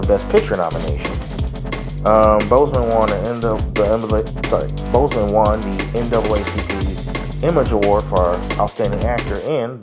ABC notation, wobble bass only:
X:1
M:4/4
L:1/8
Q:1/4=177
K:Fm
V:1 name="Wobble bass" clef=bass
G,,,3 z F,,,2 A,,,2 | F,,,3 G,,,4- G,,,- | G,,,3 z F,,,3 z | F,,,3 G,,,4- G,,,- |
G,,,3 F,,, F,,, F,,3 | F,,,3 G,,,4- G,,,- | G,,,3 z F,,,3 z |]